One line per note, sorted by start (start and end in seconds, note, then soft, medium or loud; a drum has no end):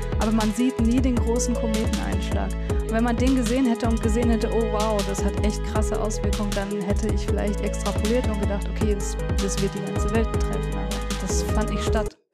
0.00 0.10 E1 loud
0.00 1.15 E3 medium
0.00 1.15 E4 medium
0.00 1.15 G#4 medium
0.00 1.13 B4 medium
0.00 0.56 B4 medium
0.00 closed hi-hat medium
0.12 0.49 E1 loud
0.12 kick medium
0.21 snare loud
0.21 closed hi-hat medium
0.31 closed hi-hat medium
0.40 snare loud
0.40 closed hi-hat medium
0.50 closed hi-hat medium
0.59 1.13 G#4 medium
0.59 closed hi-hat medium
0.70 closed hi-hat medium
0.79 0.97 E1 loud
0.79 kick loud
0.79 closed hi-hat medium
0.85 closed hi-hat medium
0.91 closed hi-hat medium
0.98 1.16 E1 loud
0.98 kick loud
0.98 closed hi-hat medium
1.17 1.82 A1 loud
1.17 2.68 A3 medium
1.17 2.68 A4 medium
1.17 1.34 A4 loud
1.17 2.68 C#5 medium
1.17 2.68 E5 medium
1.17 kick loud
1.17 closed hi-hat medium
1.27 closed hi-hat soft
1.36 1.53 B4 medium
1.36 closed hi-hat medium
1.46 closed hi-hat soft
1.55 2.09 C#5 medium
1.55 closed hi-hat medium
1.74 snare loud
1.74 closed hi-hat medium
1.74 open hi-hat medium
1.80 2.11 A1 loud
1.80 kick medium
1.80 closed hi-hat medium
1.87 closed hi-hat medium
1.93 snare loud
1.93 closed hi-hat medium
2.03 closed hi-hat medium
2.12 2.31 A1 loud
2.12 2.66 A4 medium
2.12 kick medium
2.12 closed hi-hat medium
2.23 closed hi-hat medium
2.32 2.68 A1 loud
2.32 kick loud
2.32 closed hi-hat medium
2.50 closed hi-hat medium
2.70 3.16 G#1 loud
2.70 5.72 G#3 medium
2.70 7.24 G#4 medium
2.70 2.86 G#4 medium
2.70 7.24 B4 medium
2.70 5.72 D#5 medium
2.70 kick loud
2.70 closed hi-hat medium
2.80 closed hi-hat soft
2.89 3.05 A4 loud
2.89 closed hi-hat medium
2.99 closed hi-hat soft
3.07 3.61 B4 medium
3.07 closed hi-hat medium
3.18 3.55 G#1 loud
3.18 kick medium
3.27 snare medium
3.27 closed hi-hat medium
3.37 closed hi-hat medium
3.46 snare loud
3.46 closed hi-hat medium
3.56 closed hi-hat medium
3.65 4.19 G#4 medium
3.65 closed hi-hat medium
3.75 closed hi-hat medium
3.84 4.03 F#1 loud
3.84 kick loud
3.84 closed hi-hat medium
3.91 closed hi-hat medium
3.97 closed hi-hat medium
4.03 4.22 G#1 loud
4.03 kick medium
4.03 closed hi-hat medium
4.22 5.14 G#1 loud
4.22 4.39 G#4 loud
4.22 kick loud
4.22 closed hi-hat medium
4.33 closed hi-hat soft
4.42 4.58 A4 medium
4.42 closed hi-hat medium
4.52 closed hi-hat soft
4.61 5.15 B4 medium
4.61 closed hi-hat medium
4.80 snare medium
4.80 closed hi-hat medium
4.90 closed hi-hat medium
4.99 snare loud
4.99 closed hi-hat medium
5.09 closed hi-hat medium
5.18 5.36 B1 loud
5.18 5.72 G#4 medium
5.18 kick medium
5.18 closed hi-hat medium
5.28 closed hi-hat medium
5.37 5.68 G#1 loud
5.37 kick loud
5.37 closed hi-hat soft
5.44 closed hi-hat medium
5.50 closed hi-hat medium
5.56 closed hi-hat medium
5.66 5.75 D#2 loud
5.75 6.22 E1 loud
5.75 7.27 E3 medium
5.75 7.27 E4 medium
5.75 5.92 G#4 loud
5.75 kick loud
5.75 closed hi-hat medium
5.86 closed hi-hat soft
5.94 6.11 A4 medium
5.94 closed hi-hat medium
6.05 closed hi-hat medium
6.14 6.68 B4 medium
6.14 closed hi-hat medium
6.24 6.60 E1 loud
6.24 kick loud
6.33 snare loud
6.33 closed hi-hat medium
6.43 closed hi-hat medium
6.52 snare loud
6.52 closed hi-hat medium
6.62 closed hi-hat medium
6.71 7.25 G#4 medium
6.71 closed hi-hat medium
6.81 closed hi-hat medium
6.90 7.08 E1 loud
6.90 kick loud
6.90 closed hi-hat soft
6.96 closed hi-hat medium
7.03 closed hi-hat medium
7.09 7.27 E1 loud
7.09 kick loud
7.09 closed hi-hat medium
7.28 7.93 A1 loud
7.28 8.80 A3 medium
7.28 8.80 A4 medium
7.28 7.45 A4 loud
7.28 8.80 C#5 medium
7.28 8.80 E5 medium
7.28 kick loud
7.28 closed hi-hat medium
7.38 closed hi-hat soft
7.47 7.64 B4 loud
7.47 closed hi-hat medium
7.58 closed hi-hat soft
7.66 8.20 C#5 medium
7.66 closed hi-hat medium
7.86 snare medium
7.86 closed hi-hat medium
7.86 open hi-hat medium
7.92 8.23 A1 loud
7.92 kick loud
7.92 closed hi-hat medium
7.98 closed hi-hat medium
8.05 snare loud
8.05 closed hi-hat medium
8.15 closed hi-hat medium
8.24 8.42 A1 loud
8.24 8.78 A4 medium
8.24 kick medium
8.24 closed hi-hat medium
8.34 closed hi-hat medium
8.43 8.80 A1 loud
8.43 kick medium
8.43 closed hi-hat medium
8.62 closed hi-hat medium
8.81 9.27 G#1 loud
8.81 8.99 D#3 medium
8.81 11.84 G#3 medium
8.81 12.09 G#4 medium
8.81 8.98 G#4 medium
8.81 11.84 B4 medium
8.81 11.84 D#5 medium
8.81 kick loud
8.81 closed hi-hat medium
8.91 closed hi-hat soft
9.00 9.18 D#3 medium
9.00 9.17 A4 loud
9.00 closed hi-hat medium
9.10 closed hi-hat soft
9.19 9.56 D#3 loud
9.19 9.73 B4 medium
9.19 closed hi-hat medium
9.29 9.66 G#1 loud
9.29 kick loud
9.38 10.91 B3 medium
9.38 snare medium
9.38 closed hi-hat medium
9.49 closed hi-hat medium
9.57 9.76 D#3 medium
9.57 snare loud
9.57 closed hi-hat medium
9.67 closed hi-hat medium
9.77 10.33 D#3 medium
9.77 10.31 G#4 medium
9.77 closed hi-hat medium
9.87 closed hi-hat medium
9.96 10.14 F#1 loud
9.96 10.15 D#5 loud
9.96 kick medium
9.96 closed hi-hat soft
10.02 closed hi-hat medium
10.08 closed hi-hat medium
10.15 10.33 G#1 loud
10.15 11.48 D#5 medium
10.15 kick medium
10.15 closed hi-hat medium
10.34 11.26 G#1 loud
10.34 10.52 D#3 medium
10.34 10.50 G#4 loud
10.34 kick loud
10.34 closed hi-hat medium
10.44 closed hi-hat soft
10.53 10.70 D#3 medium
10.53 10.70 A4 medium
10.53 closed hi-hat medium
10.63 closed hi-hat soft
10.72 11.10 D#3 medium
10.72 11.26 B4 medium
10.72 closed hi-hat medium
10.91 12.09 B3 medium
10.91 snare loud
10.91 closed hi-hat medium
11.01 closed hi-hat medium
11.10 11.29 D#3 medium
11.10 snare loud
11.10 closed hi-hat medium
11.20 closed hi-hat medium
11.29 11.48 B1 loud
11.29 11.92 D#3 medium
11.29 11.84 G#4 medium
11.29 kick medium
11.29 closed hi-hat medium
11.40 closed hi-hat medium
11.48 11.79 G#1 loud
11.48 11.67 D#5 loud
11.48 kick medium
11.48 closed hi-hat medium
11.55 closed hi-hat medium
11.61 closed hi-hat medium
11.68 11.92 D#5 medium
11.68 closed hi-hat medium
11.78 11.86 D#2 loud
11.86 12.09 E1 loud
11.86 12.05 E3 loud
11.86 12.09 E3 medium
11.86 12.09 E4 medium
11.86 12.04 G#4 loud
11.86 12.09 B4 medium
11.86 kick loud
11.86 closed hi-hat medium
11.97 closed hi-hat soft